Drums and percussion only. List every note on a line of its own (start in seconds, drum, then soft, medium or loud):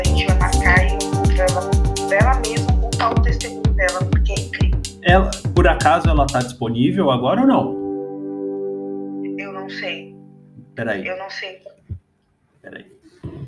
0.05 mid tom medium
0.05 open hi-hat loud
0.05 cabasa medium
0.17 cabasa soft
0.29 kick loud
0.29 cabasa medium
0.40 mid tom medium
0.40 cabasa soft
0.53 open hi-hat loud
0.53 cabasa medium
0.65 cabasa soft
0.77 kick loud
0.77 mid tom medium
0.77 cabasa medium
0.88 cabasa soft
1.01 open hi-hat loud
1.01 cabasa medium
1.13 mid tom medium
1.13 cabasa soft
1.25 kick loud
1.25 cabasa medium
1.36 cabasa soft
1.48 mid tom medium
1.48 open hi-hat loud
1.48 cabasa medium
1.61 cabasa soft
1.73 kick loud
1.73 cabasa medium
1.85 mid tom medium
1.85 cabasa soft
1.96 open hi-hat loud
1.96 cabasa medium
2.08 cabasa soft
2.20 kick loud
2.20 mid tom medium
2.20 cabasa soft
2.33 cabasa soft
2.44 open hi-hat loud
2.44 cabasa medium
2.57 mid tom medium
2.57 open hi-hat medium
2.57 cabasa soft
2.69 kick loud
2.93 mid tom medium
2.93 open hi-hat loud
3.17 kick loud
3.29 mid tom medium
3.41 open hi-hat loud
3.65 kick loud
3.65 mid tom medium
3.89 open hi-hat loud
4.01 mid tom medium
4.13 kick loud
4.37 mid tom medium
4.37 open hi-hat loud
4.61 kick loud
4.73 mid tom medium
4.85 open hi-hat medium
5.09 kick loud
5.09 mid tom medium
5.33 open hi-hat loud
5.45 mid tom medium
5.57 kick loud
5.81 mid tom medium
5.81 open hi-hat loud
6.05 kick loud
6.17 mid tom medium
6.29 open hi-hat medium
6.41 open hi-hat medium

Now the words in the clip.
A gente vai marcar e para ela, para ela mesma contar o testemunho dela, porque é incrível. Ela, por acaso ela está disponível agora ou não? Eu não sei. Peraí. Eu não sei. Peraí.